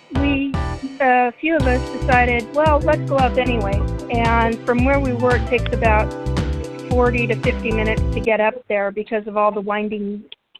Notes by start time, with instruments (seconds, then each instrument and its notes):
0.15 fingered electric bass E1, tine electric piano D4 E4 G4 B4, kick, snare
0.54 fingered electric bass E1, tine electric piano D4 E4 G4 D5, kick, snare, crash
1.59 fingered electric bass C2, tine electric piano D4 E4 G4 B4, string machine B4, kick, closed hi-hat, crash
1.75 closed hi-hat
1.87 closed hi-hat
2.01 fingered electric bass C2, closed hi-hat
2.13 fingered electric bass D2, kick, snare, clap, closed hi-hat
2.28 closed hi-hat
2.40 closed hi-hat
2.54 closed hi-hat
2.66 kick, closed hi-hat
2.81 fingered electric bass C2, analog polysynth G3 E4 B4, closed hi-hat
2.93 fingered electric bass C3, closed hi-hat
3.07 closed hi-hat
3.19 analog polysynth G3 E4 B4, kick, snare, clap, closed hi-hat
3.35 closed hi-hat
3.45 fingered electric bass A1, tine electric piano C4 E4 G4 B4, string machine G4, closed hi-hat
3.61 closed hi-hat
3.73 fingered electric bass A1, kick, closed hi-hat
3.88 closed hi-hat
3.99 closed hi-hat
4.13 fingered electric bass A1, closed hi-hat
4.26 fingered electric bass C2, kick, snare, clap, closed hi-hat
4.41 closed hi-hat
4.52 closed hi-hat
4.67 closed hi-hat
4.79 kick, closed hi-hat
4.93 fingered electric bass A1, closed hi-hat
5.05 fingered electric bass A2, closed hi-hat
5.20 tine electric piano A5, closed hi-hat
5.31 fingered electric bass A2, tine electric piano G5, kick, snare, clap, closed hi-hat
5.47 tine electric piano E5, closed hi-hat
5.58 fingered electric bass A1, tine electric piano D5, closed hi-hat
5.73 fingered electric bass B1, tine electric piano C5, closed hi-hat
5.84 fingered electric bass C2, tine electric piano D4 E4 G4 B4, string machine E4, kick, closed hi-hat
6.00 closed hi-hat
6.11 closed hi-hat
6.26 fingered electric bass C2, closed hi-hat
6.37 fingered electric bass D2, kick, snare, clap, closed hi-hat
6.53 closed hi-hat
6.64 closed hi-hat
6.79 closed hi-hat
6.91 kick, closed hi-hat
7.06 fingered electric bass C2, analog polysynth G3 E4 B4, closed hi-hat
7.17 fingered electric bass C3, closed hi-hat
7.32 closed hi-hat
7.44 analog polysynth G3 E4 B4, kick, snare, clap, closed hi-hat
7.59 closed hi-hat
7.70 fingered electric bass A1, string machine C3 G4, tine electric piano C4 E4 G4 B4, closed hi-hat
7.86 closed hi-hat
7.97 fingered electric bass A1, kick, closed hi-hat
8.12 closed hi-hat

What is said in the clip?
we, a few of us, decided, well, let's go up anyway. And from where we were, it takes about 40 to 50 minutes to get up there because of all the winding